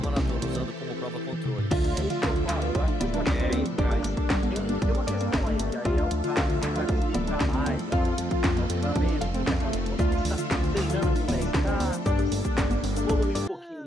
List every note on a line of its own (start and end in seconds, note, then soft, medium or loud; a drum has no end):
0.00 0.08 C3 medium
0.00 1.70 E3 medium
0.00 0.68 A3 medium
0.00 1.68 C4 medium
0.00 0.68 E4 medium
0.00 0.68 G4 medium
0.00 1.67 G4 medium
0.00 1.70 A4 medium
0.00 0.68 C5 medium
0.00 kick medium
0.00 closed hi-hat medium
0.16 0.39 C2 medium
0.16 0.21 C3 medium
0.16 kick loud
0.16 snare loud
0.16 closed hi-hat medium
0.29 0.40 C3 medium
0.29 closed hi-hat soft
0.42 0.64 C2 loud
0.42 0.50 E3 medium
0.42 closed hi-hat loud
0.55 0.62 E3 medium
0.55 closed hi-hat medium
1.33 high tom medium
1.46 mid tom medium
1.58 mid tom medium
1.71 1.94 D2 loud
1.71 1.83 D3 medium
1.71 3.76 F3 medium
1.71 2.98 A3 medium
1.71 7.88 D4 medium
1.71 1.96 F4 loud
1.71 2.98 F4 medium
1.71 13.48 A4 medium
1.71 2.98 D5 medium
1.71 3.76 E5 medium
1.71 2.98 E5 medium
1.71 kick loud
1.71 closed hi-hat medium
1.71 crash loud
1.84 1.89 D4 loud
1.84 closed hi-hat soft
1.97 2.08 D2 medium
1.97 2.05 E3 medium
1.97 closed hi-hat loud
2.10 2.15 D3 medium
2.10 2.42 F4 loud
2.10 closed hi-hat soft
2.23 2.45 D2 medium
2.23 2.28 D3 medium
2.23 kick loud
2.23 snare loud
2.23 clap medium
2.23 closed hi-hat medium
2.36 2.47 D3 medium
2.36 closed hi-hat soft
2.49 2.71 D2 loud
2.49 2.56 G3 medium
2.49 clap medium
2.49 closed hi-hat medium
2.62 2.69 F3 medium
2.62 2.94 F4 medium
2.62 closed hi-hat soft
2.75 2.86 D2 medium
2.75 2.86 D4 medium
2.75 kick loud
2.75 closed hi-hat medium
2.88 2.92 D4 loud
2.88 closed hi-hat soft
3.00 3.23 D1 loud
3.00 3.08 E3 medium
3.00 3.75 A3 medium
3.00 3.75 E4 medium
3.00 3.75 F4 medium
3.00 3.75 D5 medium
3.00 closed hi-hat medium
3.00 high conga medium
3.13 3.18 G3 medium
3.13 3.30 D4 medium
3.13 closed hi-hat soft
3.27 3.49 D2 medium
3.27 3.34 D3 medium
3.27 kick loud
3.27 snare loud
3.27 clap medium
3.27 closed hi-hat medium
3.39 3.44 D2 medium
3.39 3.64 C4 loud
3.39 closed hi-hat soft
3.52 3.64 D2 medium
3.52 3.60 G3 medium
3.52 closed hi-hat medium
3.52 high conga medium
3.65 3.73 F3 medium
3.65 closed hi-hat soft
3.78 4.01 G1 loud
3.78 3.89 G3 medium
3.78 5.83 G3 medium
3.78 5.05 A#3 loud
3.78 5.83 A#3 medium
3.78 4.03 D4 loud
3.78 5.05 G4 medium
3.78 5.05 A4 medium
3.78 5.05 D5 medium
3.78 kick loud
3.78 closed hi-hat medium
3.91 3.96 G4 loud
3.91 closed hi-hat soft
4.04 4.15 G1 medium
4.04 4.12 A3 medium
4.04 closed hi-hat loud
4.17 4.22 G3 medium
4.17 4.49 D4 medium
4.17 kick medium
4.17 closed hi-hat soft
4.30 4.52 G1 medium
4.30 4.34 G3 medium
4.30 kick loud
4.30 snare loud
4.30 clap medium
4.30 closed hi-hat medium
4.43 4.54 G3 medium
4.43 closed hi-hat soft
4.43 high conga medium
4.56 4.78 G1 loud
4.56 4.63 C4 medium
4.56 closed hi-hat loud
4.69 4.76 A#3 medium
4.69 5.01 D4 loud
4.69 closed hi-hat soft
4.82 4.93 G1 medium
4.82 4.93 G4 medium
4.82 kick loud
4.82 closed hi-hat medium
4.95 4.99 G4 loud
4.95 closed hi-hat soft
5.07 5.30 G2 loud
5.07 5.15 A3 medium
5.07 5.82 A#3 medium
5.07 5.82 G4 medium
5.07 5.82 A4 medium
5.07 5.82 D5 medium
5.07 closed hi-hat medium
5.21 5.37 A#3 medium
5.21 5.25 C4 medium
5.21 closed hi-hat soft
5.34 5.56 G1 medium
5.34 5.41 G3 medium
5.34 kick loud
5.34 snare loud
5.34 clap medium
5.34 closed hi-hat medium
5.46 5.51 G2 medium
5.46 5.71 A3 medium
5.46 closed hi-hat soft
5.59 5.71 G1 medium
5.59 5.67 C4 medium
5.59 closed hi-hat medium
5.72 5.80 A#3 medium
5.72 closed hi-hat soft
5.85 6.08 D2 loud
5.85 5.96 D3 medium
5.85 12.02 F3 medium
5.85 7.11 A3 loud
5.85 7.11 F4 medium
5.85 6.09 F4 loud
5.85 7.11 D5 loud
5.85 7.90 E5 medium
5.85 7.11 E5 medium
5.85 kick loud
5.85 closed hi-hat medium
5.98 6.03 D4 loud
5.98 closed hi-hat soft
6.11 6.22 D2 medium
6.11 6.19 E3 medium
6.11 closed hi-hat medium
6.24 6.29 D3 medium
6.24 6.56 F4 loud
6.24 closed hi-hat soft
6.37 6.59 D2 medium
6.37 6.41 D3 medium
6.37 kick loud
6.37 snare loud
6.37 clap medium
6.37 closed hi-hat medium
6.50 6.61 D3 medium
6.50 closed hi-hat soft
6.63 6.85 D2 loud
6.63 6.70 G3 medium
6.63 clap medium
6.63 closed hi-hat loud
6.76 6.83 F3 medium
6.76 7.08 F4 loud
6.76 closed hi-hat soft
6.89 7.00 D2 medium
6.89 7.00 D4 medium
6.89 kick loud
6.89 closed hi-hat medium
7.02 7.06 D4 loud
7.02 closed hi-hat soft
7.14 7.37 D1 loud
7.14 7.22 E3 medium
7.14 7.89 A3 medium
7.14 7.89 E4 medium
7.14 7.89 F4 medium
7.14 7.89 D5 medium
7.14 closed hi-hat medium
7.14 high conga medium
7.27 7.32 G3 medium
7.27 7.44 D4 medium
7.27 closed hi-hat soft
7.40 7.63 D2 medium
7.40 7.48 D3 medium
7.40 kick loud
7.40 snare loud
7.40 clap medium
7.40 closed hi-hat medium
7.53 7.58 D2 medium
7.53 7.77 C4 loud
7.53 closed hi-hat soft
7.66 7.77 D2 medium
7.66 7.74 G3 medium
7.66 closed hi-hat medium
7.66 high conga medium
7.79 7.87 F3 medium
7.79 closed hi-hat soft
7.92 8.14 F2 loud
7.92 8.03 F3 medium
7.92 9.97 A3 medium
7.92 9.18 C4 loud
7.92 9.97 C4 medium
7.92 8.16 F4 loud
7.92 9.18 F4 medium
7.92 9.18 A4 medium
7.92 9.18 F5 medium
7.92 kick loud
7.92 closed hi-hat medium
8.05 8.10 F4 loud
8.05 closed hi-hat soft
8.18 8.29 F2 medium
8.18 8.25 G3 medium
8.18 closed hi-hat medium
8.31 8.35 F3 medium
8.31 8.63 F4 loud
8.31 kick medium
8.31 closed hi-hat soft
8.44 8.66 F2 medium
8.44 8.48 F3 medium
8.44 kick loud
8.44 snare loud
8.44 clap medium
8.44 closed hi-hat medium
8.57 8.68 F3 medium
8.57 closed hi-hat soft
8.57 high conga medium
8.70 8.92 F2 loud
8.70 8.77 A3 medium
8.70 closed hi-hat medium
8.83 8.90 A3 medium
8.83 9.15 D4 medium
8.83 closed hi-hat soft
8.96 9.07 F2 medium
8.96 9.07 F4 medium
8.96 kick loud
8.96 closed hi-hat medium
9.08 9.13 F4 loud
9.08 closed hi-hat soft
9.21 9.44 F1 medium
9.21 9.29 G3 medium
9.21 9.96 C4 medium
9.21 9.96 F4 medium
9.21 9.96 A4 medium
9.21 9.96 F5 medium
9.21 closed hi-hat medium
9.34 9.39 A3 medium
9.34 9.51 C4 medium
9.34 closed hi-hat soft
9.47 9.59 F2 medium
9.47 9.55 F3 medium
9.47 kick loud
9.47 snare loud
9.47 clap medium
9.47 closed hi-hat medium
9.60 9.65 F2 medium
9.60 9.84 A3 loud
9.60 closed hi-hat soft
9.73 9.95 F1 medium
9.73 9.81 A3 medium
9.73 closed hi-hat medium
9.86 9.93 A3 medium
9.86 closed hi-hat soft
9.99 10.21 D2 loud
9.99 10.10 D3 medium
9.99 11.25 A3 medium
9.99 13.48 D4 medium
9.99 11.25 F4 medium
9.99 10.23 F4 loud
9.99 11.25 D5 medium
9.99 12.04 E5 medium
9.99 11.25 E5 medium
9.99 kick loud
9.99 closed hi-hat medium
9.99 cabasa soft
10.12 10.16 D4 loud
10.12 closed hi-hat soft
10.12 cabasa soft
10.25 10.36 D2 medium
10.25 10.32 E3 medium
10.25 open hi-hat loud
10.38 10.42 D3 medium
10.38 10.70 F4 medium
10.38 closed hi-hat soft
10.38 cabasa medium
10.51 10.73 D2 medium
10.51 10.55 D3 medium
10.51 kick loud
10.51 snare loud
10.51 clap medium
10.51 closed hi-hat medium
10.51 cabasa medium
10.64 10.75 D3 medium
10.64 closed hi-hat soft
10.64 cabasa soft
10.77 10.99 D2 loud
10.77 10.84 G3 medium
10.77 clap medium
10.77 open hi-hat loud
10.90 10.97 F3 medium
10.90 11.22 F4 loud
10.90 closed hi-hat soft
10.90 cabasa medium
11.03 11.14 D2 medium
11.03 11.14 D4 medium
11.03 kick loud
11.03 closed hi-hat medium
11.03 cabasa soft
11.15 11.20 D4 loud
11.15 open hi-hat medium
11.15 cabasa soft
11.28 11.51 D1 loud
11.28 11.36 E3 medium
11.28 12.03 A3 medium
11.28 12.03 E4 medium
11.28 12.03 F4 medium
11.28 12.03 D5 medium
11.28 open hi-hat loud
11.28 high conga medium
11.41 11.46 G3 medium
11.41 11.57 D4 medium
11.41 closed hi-hat soft
11.41 cabasa medium
11.54 11.77 D2 medium
11.54 11.62 D3 medium
11.54 kick loud
11.54 snare loud
11.54 clap medium
11.54 closed hi-hat medium
11.54 cabasa medium
11.67 11.72 D2 medium
11.67 11.91 C4 loud
11.67 closed hi-hat soft
11.67 cabasa soft
11.80 11.91 D2 medium
11.80 11.87 G3 medium
11.80 open hi-hat loud
11.80 high conga medium
11.93 12.00 F3 medium
11.93 closed hi-hat soft
11.93 cabasa medium
12.06 12.28 G1 medium
12.06 13.48 G3 medium
12.06 12.17 G3 medium
12.06 13.32 A#3 medium
12.06 13.48 A#3 medium
12.06 12.30 D4 loud
12.06 13.32 G4 medium
12.06 13.32 A4 medium
12.06 13.32 D5 medium
12.06 kick loud
12.06 closed hi-hat medium
12.06 cabasa medium
12.19 12.23 G4 loud
12.19 closed hi-hat soft
12.19 cabasa soft
12.32 12.43 G1 medium
12.32 12.39 A3 medium
12.32 open hi-hat loud
12.45 12.49 G3 medium
12.45 12.77 D4 loud
12.45 kick medium
12.45 closed hi-hat soft
12.45 cabasa medium
12.58 12.80 G1 medium
12.58 12.62 G3 medium
12.58 kick loud
12.58 snare loud
12.58 clap medium
12.58 closed hi-hat medium
12.58 cabasa medium
12.71 12.82 G3 medium
12.71 closed hi-hat soft
12.71 high conga medium
12.71 cabasa soft
12.84 13.06 G1 loud
12.84 12.91 C4 medium
12.84 open hi-hat loud
12.96 13.04 A#3 medium
12.96 13.29 D4 loud
12.96 closed hi-hat soft
12.96 cabasa medium
13.09 13.21 G1 medium
13.09 13.21 G4 medium
13.09 kick loud
13.09 closed hi-hat medium
13.09 cabasa medium
13.22 13.27 G4 loud
13.22 closed hi-hat soft
13.22 cabasa soft
13.35 13.48 G2 loud
13.35 13.43 A3 medium
13.35 13.48 A#3 medium
13.35 13.48 G4 medium
13.35 13.48 A4 medium
13.35 13.48 D5 medium
13.35 open hi-hat loud